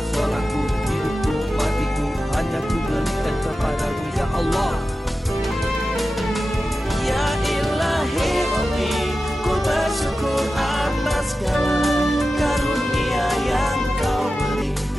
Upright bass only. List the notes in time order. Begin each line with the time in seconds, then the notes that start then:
Already playing: G1
0.16 G1
0.84 G1
1.50 G1
2.16 G1
2.83 G1
3.51 G1
4.18 G1
4.85 G1
5.52 G1
6.19 G1
6.85 G1
7.52 G1
8.18 G1
8.85 G1
9.52 G1
10.19 G1
10.86 G1
11.52 G1
12.18 G1
12.86 G1
13.52 G1
14.19 G1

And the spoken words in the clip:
sholatku, hidupku, matiku Hanya ku berikan kepadamu ya Allah ilahi Rabbi Ku bersyukur atas segala karunia yang kau beri